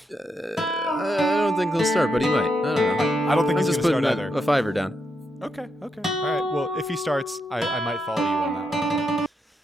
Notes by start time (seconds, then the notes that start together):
0.57 E4
0.93 D4
1.18 D4
1.79 A3
2.23 B3
2.76 A3
2.99 D3 D4
6.04 F#4
7.61 E4
8.17 D4
8.51 B3
8.72 D4
8.82 D4
8.90 D4
8.98 D4
9.08 D4
9.18 D4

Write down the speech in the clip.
uh, I, I don't think he'll start, but he might. I don't know. I, I don't think I'm he's just putting start a, either. a fiver down. Okay, okay, all right. Well, if he starts, I, I might follow you on that one, but